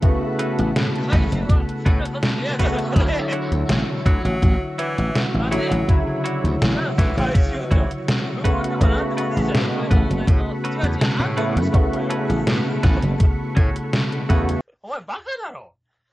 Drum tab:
HH |x-xxxxxxxxxxx-xx|x-xxx-xxx-xxx-xx|x-xxx-xxx-xxx-xx|x-xxx-xxx-xxx-xx|
SD |----o-o-----o---|----o-------o---|----o-o-----o---|----o-------o---|
BD |o-----o-o-o---o-|o-----o-o-------|o-----o-o-o---o-|o-----o-o-------|

HH |xxxxx-xxx-xxxxxx|
SD |----o-o-----o---|
BD |o-----o-o-o---o-|